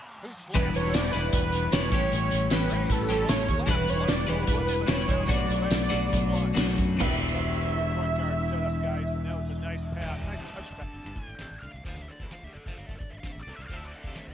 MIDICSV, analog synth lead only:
0, 0, Header, 1, 2, 480
1, 0, Start_track
1, 0, Tempo, 390625
1, 678, Time_signature, 4, 2, 24, 8
1, 5000, Tempo, 404858
1, 6920, Tempo, 437318
1, 8360, Tempo, 456274
1, 13532, End_track
2, 0, Start_track
2, 0, Title_t, "Analog synth lead"
2, 0, Program_c, 0, 81
2, 671, Note_on_c, 0, 71, 85
2, 930, Note_on_c, 0, 73, 91
2, 948, Note_off_c, 0, 71, 0
2, 1149, Note_on_c, 0, 74, 99
2, 1167, Note_off_c, 0, 73, 0
2, 1373, Note_on_c, 0, 71, 88
2, 1391, Note_off_c, 0, 74, 0
2, 1625, Note_off_c, 0, 71, 0
2, 1640, Note_on_c, 0, 71, 92
2, 2115, Note_on_c, 0, 73, 96
2, 2134, Note_off_c, 0, 71, 0
2, 2346, Note_off_c, 0, 73, 0
2, 2353, Note_on_c, 0, 73, 102
2, 3100, Note_on_c, 0, 71, 88
2, 3118, Note_off_c, 0, 73, 0
2, 3583, Note_on_c, 0, 69, 79
2, 3602, Note_off_c, 0, 71, 0
2, 3811, Note_off_c, 0, 69, 0
2, 3834, Note_on_c, 0, 69, 81
2, 4041, Note_on_c, 0, 73, 93
2, 4059, Note_off_c, 0, 69, 0
2, 4400, Note_off_c, 0, 73, 0
2, 4550, Note_on_c, 0, 71, 87
2, 4788, Note_on_c, 0, 73, 88
2, 4806, Note_off_c, 0, 71, 0
2, 5025, Note_on_c, 0, 74, 88
2, 5042, Note_off_c, 0, 73, 0
2, 5263, Note_on_c, 0, 71, 83
2, 5281, Note_off_c, 0, 74, 0
2, 5484, Note_off_c, 0, 71, 0
2, 5496, Note_on_c, 0, 71, 83
2, 5964, Note_on_c, 0, 73, 88
2, 5982, Note_off_c, 0, 71, 0
2, 6461, Note_on_c, 0, 74, 90
2, 6479, Note_off_c, 0, 73, 0
2, 6936, Note_off_c, 0, 74, 0
2, 6976, Note_on_c, 0, 74, 85
2, 7609, Note_off_c, 0, 74, 0
2, 8377, Note_on_c, 0, 76, 85
2, 11907, Note_off_c, 0, 76, 0
2, 13532, End_track
0, 0, End_of_file